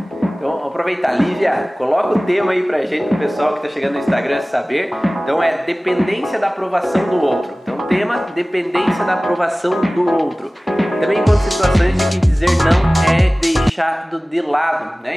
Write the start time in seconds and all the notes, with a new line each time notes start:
0.11 A3 B3 C#4 E4 G#4, closed hi-hat, cabasa
0.22 snare, closed hi-hat, cabasa
0.47 A3 B3 C#4 E4 G#4, cabasa
0.59 closed hi-hat, cabasa
0.71 closed hi-hat, cabasa
0.84 cabasa
0.95 cabasa
1.07 A3 B3 C#4 E4 G#4, closed hi-hat, cabasa
1.19 snare, closed hi-hat, cabasa
1.31 F#3 G#3 B3 D#4 G#4
1.43 cabasa
1.55 F#3 G#3 B3 D#4 G#4, closed hi-hat, cabasa
1.67 closed hi-hat, cabasa
1.92 cabasa
2.03 F#3 G#3 B3 D#4 G#4, closed hi-hat, cabasa
2.15 snare, closed hi-hat, cabasa
2.28 cabasa
2.39 F#3 G#3 B3 D#4 G#4, cabasa
2.52 closed hi-hat, cabasa
2.64 closed hi-hat, cabasa
2.76 cabasa
2.88 cabasa
3.00 F#3 G#3 B3 D#4 G#4, closed hi-hat, cabasa
3.11 snare, closed hi-hat, cabasa
3.24 F#3 G#3 B3 D#4 G#4
3.36 F#3 G#3 B3 D#4 G#4, cabasa
3.48 closed hi-hat, cabasa
3.60 closed hi-hat, cabasa
3.83 snare, cabasa
3.95 A3 C#4 E4 F#4 G#4, closed hi-hat, cabasa
4.08 snare, closed hi-hat, cabasa
4.31 A3 C#4 E4 F#4 G#4, cabasa
4.44 closed hi-hat, cabasa
4.55 closed hi-hat, cabasa
4.68 cabasa
4.80 cabasa
4.91 A3 C#4 E4 F#4 G#4, closed hi-hat, cabasa
5.04 snare, closed hi-hat, cabasa
5.15 B3 C#4 E4 F#4 G#4
5.28 cabasa
5.39 B3 C#4 E4 F#4 G#4, closed hi-hat, cabasa
5.52 closed hi-hat, cabasa
5.76 cabasa
5.87 B3 C#4 E4 F#4 G#4, closed hi-hat, cabasa
5.99 snare, closed hi-hat, cabasa
6.23 B3 C#4 E4 F#4 G#4, cabasa
6.36 closed hi-hat, cabasa
6.48 closed hi-hat, cabasa
6.60 cabasa
6.71 cabasa
6.83 B3 C#4 E4 F#4 G#4, closed hi-hat, cabasa
6.95 snare, closed hi-hat, cabasa
7.07 B3 C#4 E4 F#4 G#4
7.20 cabasa
7.31 B3 C#4 E4 F#4 G#4, closed hi-hat, cabasa
7.43 closed hi-hat, cabasa
7.67 snare, cabasa
7.79 A3 B3 C#4 E4 G#4, closed hi-hat, cabasa
7.91 snare, closed hi-hat, cabasa
8.14 A3 B3 C#4 E4 G#4, cabasa
8.28 closed hi-hat, cabasa
8.39 closed hi-hat, cabasa
8.52 cabasa
8.63 cabasa
8.75 A3 B3 C#4 E4 G#4, closed hi-hat, cabasa
8.87 snare, closed hi-hat, cabasa
8.99 F#3 G#3 B3 D#4 G#4
9.11 cabasa
9.23 F#3 G#3 B3 D#4 G#4, closed hi-hat, cabasa
9.35 closed hi-hat, cabasa
9.59 cabasa
9.71 F#3 G#3 B3 D#4 G#4, closed hi-hat, cabasa
9.83 snare, closed hi-hat, cabasa
9.96 cabasa
10.07 F#3 G#3 B3 D#4 G#4, cabasa
10.19 closed hi-hat, cabasa
10.31 closed hi-hat, cabasa
10.44 cabasa
10.55 cabasa
10.67 F#3 G#3 B3 D#4 G#4, snare, closed hi-hat, cabasa
10.79 snare, closed hi-hat, cabasa
10.91 F#3 G#3 B3 D#4 G#4
11.03 cabasa
11.15 F#3 G#3 B3 D#4 G#4, closed hi-hat, cabasa
11.27 F#2 F#3 A3 C#4 E4 G#4, kick, closed hi-hat, crash, cabasa
11.51 open hi-hat, cabasa
11.63 F#1 F#3 A3 C#4 E4 G#4, closed hi-hat, cabasa
11.75 kick, snare, closed hi-hat, cabasa
11.87 F#2
11.99 F#3 A3 C#4 E4 G#4, open hi-hat, cabasa
12.11 closed hi-hat, cabasa
12.23 F#2, kick, closed hi-hat, cabasa
12.35 E2, cabasa
12.47 E2, open hi-hat, cabasa, high woodblock
12.59 F#1 F#3 A3 C#4 E4 G#4, closed hi-hat, cabasa
12.71 kick, snare, closed hi-hat, cabasa
12.83 E2 F#3 A3 C#4 E4 G#4
12.95 F#3 B3 C#4 E4 G#4, open hi-hat, cabasa
13.07 E2, closed hi-hat, cabasa, high woodblock
13.19 kick, closed hi-hat, cabasa
13.43 open hi-hat, cabasa
13.55 E1 F#3 B3 C#4 E4 G#4, closed hi-hat, cabasa